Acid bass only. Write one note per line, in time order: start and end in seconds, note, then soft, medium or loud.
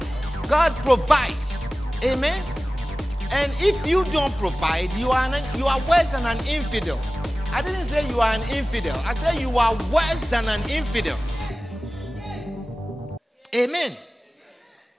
0.01 0.14 G2 medium
0.12 0.21 C3 medium
0.22 0.28 G#2 medium
0.33 0.45 G2 medium
0.44 0.50 A#2 medium
0.55 0.63 G3 medium
0.65 0.71 G3 medium
0.76 0.82 A#2 medium
0.86 0.99 G2 medium
0.97 1.06 C3 medium
1.07 1.14 A#2 medium
1.19 1.24 G2 medium
1.29 1.35 G2 medium
1.40 1.43 G2 medium
1.50 1.56 G3 medium
1.61 1.67 A#2 medium
1.71 1.84 G2 medium
1.82 1.91 C3 medium
1.93 1.99 G#2 medium
2.04 2.15 G2 medium
2.14 2.20 A#2 medium
2.25 2.33 G3 medium
2.35 2.41 G3 medium
2.46 2.52 A#2 medium
2.56 2.69 G2 medium
2.67 2.76 C3 medium
2.78 2.84 A#2 medium
2.89 2.94 G2 medium
2.99 3.05 G2 medium
3.10 3.13 G2 medium
3.20 3.26 G3 medium
3.31 3.37 A#2 medium
3.42 3.54 G2 medium
3.53 3.61 C3 medium
3.63 3.69 G#2 medium
3.74 3.86 G2 medium
3.84 3.90 A#2 medium
3.95 4.04 G3 medium
4.05 4.11 G3 medium
4.16 4.22 A#2 medium
4.27 4.39 G2 medium
4.38 4.46 C3 medium
4.48 4.54 A#2 medium
4.59 4.64 G2 medium
4.69 4.75 G2 medium
4.80 4.84 G2 medium
4.90 4.96 G3 medium
5.01 5.07 A#2 medium
5.11 5.24 G2 medium
5.23 5.31 C3 medium
5.33 5.39 G#2 medium
5.44 5.56 G2 medium
5.54 5.60 A#2 medium
5.65 5.74 G3 medium
5.75 5.82 G3 medium
5.86 5.92 A#2 medium
5.97 6.09 G2 medium
6.08 6.16 C3 medium
6.18 6.24 A#2 medium
6.29 6.35 G2 medium
6.39 6.45 G2 medium
6.50 6.54 G2 medium
6.60 6.67 G3 medium
6.72 6.77 A#2 medium
6.82 6.94 G2 medium
6.93 7.01 C3 medium
7.03 7.09 G#2 medium
7.14 7.26 G2 medium
7.24 7.31 A#2 medium
7.35 7.44 G3 medium
7.46 7.52 G3 medium
7.57 7.62 A#2 medium
7.67 7.79 G2 medium
7.78 7.86 C3 medium
7.88 7.94 A#2 medium
7.99 8.05 G2 medium
8.09 8.16 G2 medium
8.21 8.24 G2 medium
8.31 8.37 G3 medium
8.42 8.47 A#2 medium
8.52 8.64 G2 medium
8.63 8.71 C3 medium
8.73 8.79 G#2 medium
8.84 8.96 G2 medium
8.94 9.01 A#2 medium
9.05 9.14 G3 medium
9.16 9.22 G3 medium
9.27 9.32 A#2 medium
9.37 9.50 G2 medium
9.48 9.57 C3 medium
9.58 9.64 A#2 medium
9.69 9.75 G2 medium
9.80 9.86 G2 medium
9.91 9.94 G2 medium
10.01 10.07 G3 medium
10.12 10.18 A#2 medium
10.22 10.35 G2 medium
10.33 10.42 C3 medium
10.43 10.50 G#2 medium
10.54 10.66 G2 medium
10.65 10.71 A#2 medium
10.76 10.84 G3 medium
10.86 10.92 G3 medium
10.97 11.03 A#2 medium
11.07 11.20 G2 medium
11.18 11.27 C3 medium
11.29 11.35 A#2 medium
11.40 11.45 G2 medium
11.50 11.56 G2 medium
11.61 11.64 G2 medium
11.71 11.77 G3 medium
11.82 11.88 A#2 medium
11.92 12.05 G2 medium
12.04 12.12 C3 medium
12.14 12.20 G#2 medium
12.25 12.36 G2 medium
12.35 12.41 A#2 medium
12.46 12.55 G3 medium
12.56 12.62 G3 medium
12.67 12.73 A#2 medium
12.78 12.90 G2 medium
12.89 12.97 C3 medium
12.99 13.05 A#2 medium
13.10 13.16 G2 medium